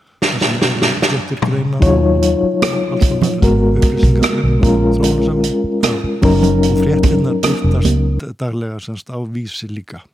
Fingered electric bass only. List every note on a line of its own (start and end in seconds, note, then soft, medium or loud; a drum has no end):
1.82 2.34 D#2 medium
2.43 muted fingered electric bass stroke soft
3.43 3.77 G#1 loud
3.83 muted fingered electric bass stroke soft
4.03 4.20 B1 medium
4.43 4.60 B1 medium
4.63 5.49 A#1 medium
5.64 muted fingered electric bass stroke soft
6.04 muted fingered electric bass stroke soft
6.23 7.20 F#1 medium
7.64 7.81 F1 medium
7.84 8.19 C#2 medium